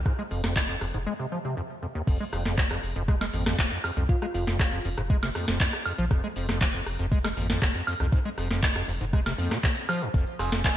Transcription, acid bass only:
0.06 0.13 G#2 medium
0.19 0.23 G#3 loud
0.31 0.42 F2 medium
0.44 0.54 F2 loud
0.69 0.76 F2 loud
0.81 0.86 F2 medium
0.94 0.98 G#2 medium
1.07 1.14 G#3 loud
1.19 1.26 C3 medium
1.32 1.39 F3 medium
1.45 1.55 C3 medium
1.57 1.61 F2 loud
1.82 1.87 F2 medium
1.95 2.02 D#2 loud
2.08 2.18 F2 medium
2.20 2.24 G#3 loud
2.33 2.43 F2 medium
2.46 2.56 F2 loud
2.58 2.62 F3 medium
2.71 2.78 F2 loud
2.96 3.03 F2 loud
3.08 3.15 G#3 loud
3.21 3.25 G#3 loud
3.34 3.44 F2 medium
3.46 3.57 F2 loud
3.72 3.78 F2 loud
3.84 3.91 F2 medium
3.97 4.04 F2 loud
4.09 4.16 G#2 medium
4.22 4.26 G#3 loud
4.34 4.45 F2 medium
4.47 4.58 F2 loud
4.72 4.79 F2 loud
4.85 4.89 F2 medium
4.98 5.02 G#2 medium
5.10 5.17 G#3 loud
5.23 5.30 C3 medium
5.35 5.46 F2 medium
5.48 5.58 F2 loud
5.86 5.93 F2 medium
5.98 6.05 F3 medium
6.11 6.21 F2 medium
6.24 6.28 G#3 loud
6.36 6.47 F2 medium
6.49 6.59 F2 loud
6.61 6.66 F3 medium
6.74 6.81 F2 loud
6.99 7.06 F2 loud
7.12 7.19 G#3 loud
7.24 7.29 G#3 loud
7.37 7.47 F2 medium
7.50 7.60 F2 loud
7.75 7.82 F2 loud
7.87 7.94 F2 medium
8.00 8.07 F2 loud
8.13 8.20 G#2 medium
8.25 8.29 G#3 loud
8.38 8.48 F2 medium
8.51 8.61 F2 loud
8.76 8.83 F2 loud
8.88 8.92 F2 medium
9.01 9.05 G#2 medium
9.13 9.20 G#3 loud
9.26 9.33 C3 medium
9.38 9.53 F2 loud
9.51 9.58 C3 medium
9.64 9.68 C3 medium
9.89 10.03 F3 loud
10.02 10.09 F2 loud
10.14 10.25 F2 medium
10.39 10.50 F2 medium
10.52 10.62 F2 loud
10.65 10.69 F3 medium

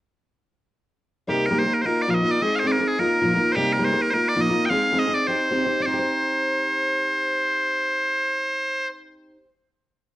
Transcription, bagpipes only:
1.29 1.46 G4 medium
1.46 1.59 A#4 medium
1.59 1.74 C5 medium
1.74 1.82 A#4 medium
1.82 1.86 C5 medium
1.86 2.02 A#4 medium
2.02 2.10 D5 medium
2.10 2.31 D#5 medium
2.10 2.14 F5 medium
2.31 2.42 D5 medium
2.42 2.56 D#5 medium
2.56 2.68 C5 medium
2.56 2.59 F5 medium
2.67 2.72 D5 medium
2.72 2.83 A#4 medium
2.83 2.88 A#4 soft
2.88 2.99 G#4 medium
2.99 3.52 A#4 medium
3.52 3.73 G4 medium
3.52 3.55 C5 medium
3.73 3.84 A#4 medium
3.84 4.02 C5 medium
4.02 4.11 A#4 medium
4.11 4.29 A#4 medium
4.11 4.14 C5 medium
4.29 4.41 D5 medium
4.41 4.66 D#5 medium
4.66 4.70 G5 medium
4.70 4.99 F5 medium
4.99 5.15 D#5 medium
5.15 5.27 D5 medium
5.27 5.82 C5 medium
5.82 8.88 C5 medium
5.82 5.86 D5 medium

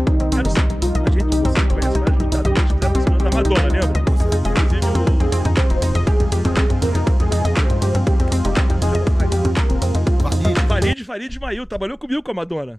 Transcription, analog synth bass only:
0.20 0.30 C2 medium
0.32 0.43 C2 loud
0.45 0.55 G1 medium
0.70 0.80 C2 medium
0.82 0.93 C2 loud
0.95 1.05 C2 loud
1.20 1.30 C2 medium
1.32 1.43 C2 loud
1.45 1.55 C2 medium
1.70 1.80 G1 medium
1.82 1.93 C2 loud
1.95 2.05 C2 medium
2.20 2.30 C2 medium
2.32 2.43 C2 loud
2.45 2.55 C2 medium
2.70 2.80 D2 medium
2.82 2.93 C2 loud
2.95 3.05 C2 medium
3.20 3.30 C2 medium
3.32 3.43 C2 loud
3.45 3.55 C2 medium
3.70 3.80 D2 medium
3.82 3.93 D2 loud
3.95 4.05 D2 loud
4.20 4.30 F2 medium
4.32 4.43 F2 loud
4.45 4.55 F1 medium
4.70 4.80 F2 medium
4.82 4.93 F2 loud
4.95 5.05 F2 medium
5.20 5.30 F2 medium
5.32 5.43 F2 loud
5.45 5.55 F2 medium
5.70 5.80 F1 medium
5.82 5.93 F2 loud
5.95 6.05 F2 loud
6.20 6.30 F2 medium
6.32 6.43 F2 loud
6.45 6.55 F2 medium
6.70 6.80 G2 medium
6.82 6.93 F2 loud
6.95 7.05 F2 medium
7.20 7.30 F2 medium
7.32 7.43 F2 loud
7.45 7.55 F2 medium
7.70 7.80 G2 medium
7.82 7.93 G2 loud
7.95 8.05 G2 medium
8.20 8.30 F2 medium
8.32 8.43 F2 loud
8.45 8.55 F1 medium
8.70 8.80 F2 medium
8.82 8.93 F2 loud
8.95 9.05 F2 medium
9.20 9.30 F2 medium
9.32 9.43 F2 loud
9.45 9.55 F2 medium
9.70 9.80 F1 medium
9.82 9.93 F2 loud
9.95 10.05 F2 medium
10.20 10.30 F2 medium
10.32 10.43 F2 loud
10.45 10.55 F2 medium
10.70 10.80 G2 medium
10.82 10.93 F2 loud

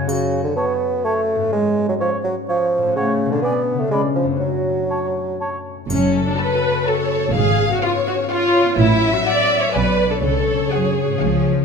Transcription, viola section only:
5.90 6.24 C#4 medium
6.27 6.39 D4 soft
6.39 6.86 B4 medium
6.88 7.36 A4 medium
7.35 7.71 G#4 medium
7.72 7.83 F#4 medium
7.84 7.92 F4 medium
8.07 8.15 F#4 medium
8.32 8.78 F4 medium
8.79 9.14 E4 medium
9.16 9.27 F#4 soft
9.28 9.62 D5 medium
9.63 9.75 C#5 medium
9.75 10.10 B4 medium
10.11 10.16 A4 soft
10.23 10.70 A4 medium
10.72 11.45 G#4 soft

